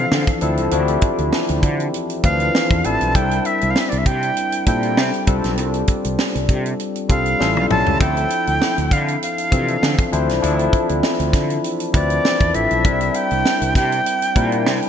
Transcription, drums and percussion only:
0.12 snare medium
0.27 kick medium
0.27 closed hi-hat soft
0.41 closed hi-hat medium
0.57 closed hi-hat soft
0.71 closed hi-hat medium
0.88 closed hi-hat soft
1.01 kick medium
1.01 closed hi-hat medium
1.18 closed hi-hat soft
1.33 snare medium
1.49 closed hi-hat medium
1.63 kick medium
1.63 closed hi-hat medium
1.80 closed hi-hat soft
1.94 closed hi-hat medium
2.10 closed hi-hat soft
2.23 kick medium
2.23 closed hi-hat medium
2.40 closed hi-hat soft
2.55 snare medium
2.71 kick medium
2.71 closed hi-hat soft
2.84 closed hi-hat medium
3.01 closed hi-hat soft
3.15 kick medium
3.15 closed hi-hat medium
3.31 closed hi-hat soft
3.45 closed hi-hat medium
3.61 closed hi-hat soft
3.76 snare medium
3.92 closed hi-hat soft
4.06 kick medium
4.06 closed hi-hat medium
4.23 closed hi-hat soft
4.37 closed hi-hat medium
4.52 closed hi-hat medium
4.66 kick medium
4.66 closed hi-hat medium
4.83 closed hi-hat soft
4.97 snare medium
5.14 closed hi-hat soft
5.27 kick medium
5.27 closed hi-hat medium
5.44 snare soft
5.44 closed hi-hat soft
5.58 closed hi-hat medium
5.74 closed hi-hat soft
5.88 kick medium
5.88 closed hi-hat medium
6.05 closed hi-hat soft
6.19 snare medium
6.35 closed hi-hat soft
6.49 kick medium
6.49 closed hi-hat medium
6.66 closed hi-hat soft
6.80 closed hi-hat medium
6.96 closed hi-hat medium
7.09 kick medium
7.09 closed hi-hat medium
7.26 closed hi-hat soft
7.40 snare soft
7.57 high tom soft
7.71 mid tom medium
7.87 floor tom medium
8.01 kick medium
8.01 closed hi-hat medium
8.17 closed hi-hat soft
8.30 closed hi-hat medium
8.47 closed hi-hat soft
8.62 snare medium
8.78 closed hi-hat soft
8.91 kick medium
8.91 closed hi-hat medium
9.08 closed hi-hat soft
9.23 closed hi-hat medium
9.38 closed hi-hat medium
9.52 kick medium
9.52 closed hi-hat medium
9.68 closed hi-hat soft
9.83 snare medium
9.99 kick medium
9.99 closed hi-hat soft
10.13 closed hi-hat medium
10.29 snare soft
10.29 closed hi-hat soft
10.44 closed hi-hat medium
10.59 closed hi-hat soft
10.73 kick medium
10.73 closed hi-hat medium
10.89 closed hi-hat soft
11.03 snare medium
11.20 closed hi-hat soft
11.33 kick medium
11.33 snare soft
11.33 closed hi-hat medium
11.50 closed hi-hat soft
11.64 closed hi-hat medium
11.80 closed hi-hat medium
11.94 kick medium
11.94 closed hi-hat medium
12.10 closed hi-hat soft
12.25 snare loud
12.41 kick medium
12.41 closed hi-hat soft
12.54 closed hi-hat medium
12.71 closed hi-hat soft
12.85 kick medium
12.85 closed hi-hat medium
13.01 closed hi-hat soft
13.14 closed hi-hat medium
13.31 closed hi-hat soft
13.45 snare medium
13.62 closed hi-hat soft
13.75 kick medium
13.75 snare soft
13.75 closed hi-hat medium
13.92 closed hi-hat soft
14.06 closed hi-hat medium
14.22 closed hi-hat soft
14.36 kick medium
14.36 closed hi-hat medium
14.52 closed hi-hat soft
14.66 snare loud
14.82 closed hi-hat soft

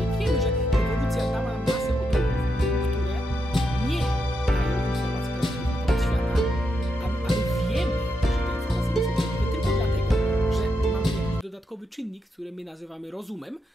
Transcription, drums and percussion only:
0.26 floor tom medium
0.26 tambourine medium
0.73 kick loud
1.19 tambourine medium
1.68 snare loud
1.68 tambourine medium
1.89 floor tom medium
2.13 kick loud
2.13 tambourine medium
2.36 floor tom medium
2.60 floor tom loud
2.60 tambourine medium
3.30 floor tom medium
3.54 snare loud
3.54 tambourine medium
4.01 floor tom medium
4.01 tambourine soft
4.48 kick loud
4.48 tambourine soft
4.95 tambourine medium
5.42 snare loud
5.42 tambourine medium
5.65 floor tom medium
5.88 kick loud
5.88 tambourine medium
6.12 floor tom medium
6.35 floor tom loud
6.35 tambourine medium
6.82 tambourine soft
7.05 floor tom medium
7.29 snare loud
7.29 tambourine loud
7.76 floor tom medium
7.76 tambourine medium
8.23 kick loud
8.23 floor tom medium
8.23 tambourine soft
8.70 tambourine soft
9.18 snare loud
9.18 tambourine medium
9.40 floor tom medium
9.63 tambourine medium
9.87 floor tom medium
10.10 kick loud
10.10 floor tom loud
10.10 tambourine medium
10.58 tambourine soft
10.81 floor tom medium
11.05 snare loud
11.05 tambourine medium

